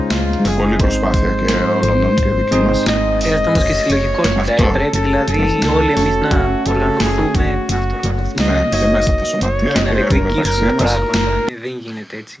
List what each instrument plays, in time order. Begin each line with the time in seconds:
Already playing: tine electric piano C#3 G#3 C#4 F4 C5, flugelhorn D#4
0.10 fm bass C#2, flugelhorn F4, snare, closed hi-hat
0.45 fm bass F#1, flugelhorn G#4, open hi-hat
0.79 fm bass G#1, tine electric piano G#2 G#3 C4 D#4 C5, flugelhorn C5, kick, closed hi-hat
1.14 kick, closed hi-hat
1.48 snare, closed hi-hat
1.83 fm bass G#1, closed hi-hat
2.18 fm bass G#1, kick, closed hi-hat
2.51 fm bass G#1, tine electric piano G#3 C4 D#4 G#4, closed hi-hat
2.86 fm bass G#1, flugelhorn D#5, snare, closed hi-hat
3.21 fm bass F1, flugelhorn D#5, open hi-hat
3.55 fm bass F#1, tine electric piano A3 C#4 F#4 C5, kick, closed hi-hat, crash
3.62 tine electric piano C#5
3.90 fm bass F#1, flugelhorn C#5, closed hi-hat
4.24 fm bass F#1, snare, closed hi-hat
4.59 fm bass F#1, flugelhorn A4, kick, closed hi-hat
4.93 fm bass F#1, flugelhorn A4, closed hi-hat
5.28 fm bass F#1, flugelhorn A4, closed hi-hat
5.62 fm bass C#2, snare, closed hi-hat
5.96 fm bass F1, tine electric piano A3 C#4 F#4 C#5, open hi-hat
6.30 fm bass F#1, tine electric piano A3 C#4 F#4 C#5, flugelhorn F#4, kick, closed hi-hat
6.66 fm bass F#1, flugelhorn A4, closed hi-hat
7.00 fm bass F#1, flugelhorn G#4, snare, closed hi-hat
7.35 fm bass F#1, flugelhorn F#4, kick, closed hi-hat
7.69 fm bass F#1, flugelhorn F#4, closed hi-hat
8.03 fm bass F#1, closed hi-hat
8.38 fm bass C#2, flugelhorn D#5, snare, closed hi-hat
8.72 fm bass F#1, tine electric piano A#3 D#4 F#4 C#5, flugelhorn D#5, open hi-hat
9.07 kick, closed hi-hat
9.41 fm bass F#1, flugelhorn C#5, closed hi-hat
9.76 fm bass F#1, flugelhorn D#5, snare, closed hi-hat
9.85 flugelhorn C#5
9.95 flugelhorn C5
10.03 flugelhorn C#5
10.10 fm bass F#1, flugelhorn A#4, kick, closed hi-hat
10.45 fm bass F#1, flugelhorn A#4, closed hi-hat
10.79 fm bass F#1, flugelhorn A#4, closed hi-hat
11.14 fm bass F#1, snare, closed hi-hat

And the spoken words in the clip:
με πολλή προσπάθεια και όλων και δική μας. Χρειάζεται όμως και συλλογικότητα. Αυτό. Ε, πρέπει δηλαδή όλοι εμείς να οργανωθούμε, να αυτοοργανωθούμε Ναι, και μέσα από τα σωματεία και να και μεταξύ διεκδικήσουμε μας. πράγματα. Ναι, δεν γίνεται έτσι.